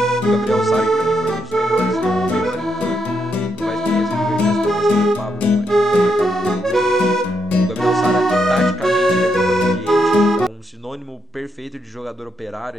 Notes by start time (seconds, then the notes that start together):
Already playing: B2 B4
0.22 G#3 B3 E4 G#4
0.47 A2 A4
0.74 A3 C#4 E4
1.00 E2
1.27 A3 C#4 E4 G4
1.51 B2 A4
1.77 F#3 B3 D#4
1.91 E4
2.02 F#2 F#4
2.28 F#3 B3 D#4 A4
2.42 B4
2.53 E2 E4
2.81 G3 B3 E4
3.05 B2
3.33 G3 B3 E4
3.58 E2 E4
3.86 G#3 B3 E4
4.11 B2 D#4
4.38 G#3 B3 E4
4.63 E2 G#4
4.89 G#3 B3 E4
5.15 B2
5.41 G#3 B3 E4
5.67 B2 G#4
5.93 F#3 B3 E4
6.19 F#2 F#4
6.45 F#3 B3 E4 G#4
6.64 C#5
6.70 B2 F#4 B4
6.99 F#3 B3 D#4
7.24 F#2
7.51 F#3 B3 D#4
7.76 B2 D#4 F#4
8.04 F#3 B3 D#4
8.29 F#2 B4 D#5
8.57 F#3 B3 D#4 B4 D#5
8.82 B2 F#4 C#5
9.09 F#3 B3 D#4
9.34 F#2 F#4 B4
9.61 F#3 B3 D#4
9.86 E2 E4 G#4
10.13 G#3 B3 E4
10.39 B2 B3 F#4